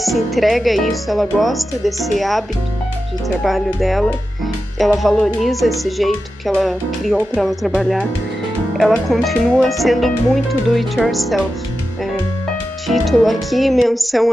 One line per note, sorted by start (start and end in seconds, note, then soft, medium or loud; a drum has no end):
0.00 0.11 F#5 medium
0.09 1.27 C#2 medium
0.09 0.33 F3 medium
0.09 0.34 A#3 medium
0.09 0.34 B3 medium
0.09 0.35 D#4 medium
0.09 ride medium
0.50 hi-hat pedal medium
0.50 ride medium
0.76 0.90 F3 medium
0.76 0.90 A#3 soft
0.76 0.90 B3 medium
0.76 0.90 D#4 medium
0.76 0.91 D#5 medium
0.76 ride soft
0.90 1.30 C#5 medium
0.90 ride medium
1.30 2.07 C#2 medium
1.30 1.55 F3 medium
1.30 1.55 A#3 medium
1.30 1.55 B3 medium
1.30 1.56 D#4 medium
1.30 ride soft
1.35 1.95 D#5 medium
1.71 hi-hat pedal soft
1.71 ride medium
1.97 2.11 F3 medium
1.97 2.11 A#3 soft
1.97 2.11 B3 soft
1.97 2.12 D#4 medium
1.97 2.13 F5 medium
1.97 ride soft
2.11 2.49 G1 medium
2.11 ride medium
2.52 3.69 G#1 medium
2.52 2.76 F#3 soft
2.52 2.77 A#3 soft
2.52 2.77 C4 soft
2.52 2.77 F4 medium
2.52 ride medium
2.81 2.93 F#5 medium
2.92 3.32 F5 medium
2.92 hi-hat pedal medium
2.92 ride medium
3.18 3.31 F#3 medium
3.18 3.32 A#3 medium
3.18 3.32 C4 medium
3.18 3.33 G#4 medium
3.18 ride soft
3.32 ride medium
3.37 3.97 G#5 medium
3.73 4.90 F#1 medium
3.73 ride medium
4.02 4.14 A#5 medium
4.12 ride medium
4.39 4.52 E3 medium
4.39 4.53 G#3 soft
4.39 4.53 A#3 medium
4.39 4.53 D#4 medium
4.53 hi-hat pedal medium
4.53 ride medium
4.79 4.95 A#5 medium
4.79 ride soft
4.93 6.10 C#2 medium
4.93 ride medium
4.97 5.33 G#5 medium
5.19 ride soft
5.33 hi-hat pedal medium
5.33 ride medium
5.38 5.98 B5 medium
5.59 5.73 F3 medium
5.59 5.73 A#3 medium
5.59 5.74 B3 medium
5.59 5.74 D#4 medium
5.59 ride soft
5.73 ride medium
6.03 6.11 C#6 medium
6.14 7.18 C#2 medium
6.14 ride medium
6.54 hi-hat pedal medium
6.54 ride medium
6.80 6.94 F3 medium
6.80 6.94 A#3 soft
6.80 6.94 B3 medium
6.80 6.95 D#4 medium
6.80 ride soft
6.94 hi-hat pedal medium
6.94 ride medium
7.20 muted upright bass stroke soft
7.20 ride soft
7.34 7.73 F2 medium
7.34 ride medium
7.74 8.14 A#2 medium
7.74 hi-hat pedal medium
7.74 ride medium
8.00 8.54 F3 medium
8.00 8.54 A#3 medium
8.00 8.55 B3 medium
8.00 ride soft
8.04 8.55 D#4 medium
8.15 8.55 G#2 medium
8.15 ride medium
8.20 8.44 G#4 medium
8.29 snare soft
8.42 8.57 A4 medium
8.42 snare soft
8.55 8.96 F#2 medium
8.55 9.69 E3 medium
8.55 9.69 G#3 medium
8.55 9.69 A#3 medium
8.55 9.70 D#4 medium
8.55 ride medium
8.59 8.83 A#4 medium
8.81 8.97 B4 medium
8.81 ride soft
8.96 9.36 E2 medium
8.96 9.23 C#5 medium
8.96 hi-hat pedal medium
8.96 ride medium
9.22 9.37 D#5 loud
9.22 ride soft
9.36 9.61 D#2 medium
9.36 9.63 E5 medium
9.36 hi-hat pedal medium
9.36 ride medium
9.62 9.78 D#5 medium
9.62 muted upright bass stroke soft
9.62 ride soft
9.77 10.17 C#2 medium
9.77 10.90 F3 medium
9.77 10.90 A#3 medium
9.77 10.91 B3 medium
9.77 10.91 D#4 medium
9.77 10.04 F5 medium
9.77 ride medium
10.03 10.17 D#5 medium
10.03 kick soft
10.17 10.57 A#1 medium
10.17 10.44 C#5 medium
10.17 hi-hat pedal soft
10.17 ride medium
10.43 10.59 C5 medium
10.43 ride soft
10.58 10.98 B1 medium
10.58 10.85 B4 medium
10.58 ride medium
10.72 snare soft
10.85 11.36 G#4 medium
10.85 snare soft
10.98 11.38 C#2 medium
10.98 12.11 F3 medium
10.98 12.11 A#3 medium
10.98 12.12 B3 medium
10.98 12.12 D#4 medium
10.98 ride soft
11.38 11.53 D#2 medium
11.38 snare soft
11.38 hi-hat pedal soft
11.38 ride medium
11.53 11.66 C#2 medium
11.64 11.79 B1 medium
11.64 kick medium
11.64 ride soft
11.79 12.19 F2 medium
11.79 ride medium
12.09 12.45 C#5 medium
12.19 12.59 F#2 medium
12.19 ride medium
12.48 12.85 D#5 medium
12.59 12.99 E2 medium
12.59 hi-hat pedal medium
12.59 ride medium
12.86 13.38 E3 medium
12.86 13.39 G#3 medium
12.86 13.39 A#3 medium
12.86 13.39 D#4 medium
12.86 13.01 E5 loud
12.86 ride soft
13.00 13.25 D#2 medium
13.00 ride medium
13.05 13.28 D#5 medium
13.25 muted upright bass stroke soft
13.25 snare soft
13.29 13.66 C#5 medium
13.41 13.80 C#2 medium
13.41 ride medium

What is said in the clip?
se entrega a isso, ela gosta desse hábito de trabalho dela, ela valoriza esse jeito que ela criou para ela trabalhar. Ela continua sendo muito do it yourself. É, título aqui, menção